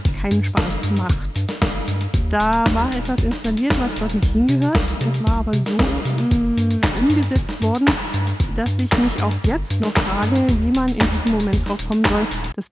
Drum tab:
HH |x-xxxxxxx-xxx-xx|x-xxxxxxx-xxx-xx|x-xxxxxxx-xxx-xx|x-xxxxxxx-xxx-xx|
CP |----------------|----------------|----------------|----x-------x---|
SD |----o------oo---|----o----o--o---|----o------oo---|----o----o--o---|
BD |o---o---o---o---|o---o---o---o---|o---o---o---o---|o---o---o---o---|

HH |x-xxxxxxx-xxx-xx|x-xxxxxxx-xxx-xx|
CP |----x-------x---|----x-------x---|
SD |----o------oo---|----o----o--o---|
BD |o---o---o---o---|o---o---o---o---|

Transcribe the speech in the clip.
keinen Spaß macht. Da war etwas installiert, was dort nicht hingehört. Es war aber so ähm, umgesetzt worden, dass ich mich auch jetzt noch frage, wie man in diesem Moment drauf kommen soll, dass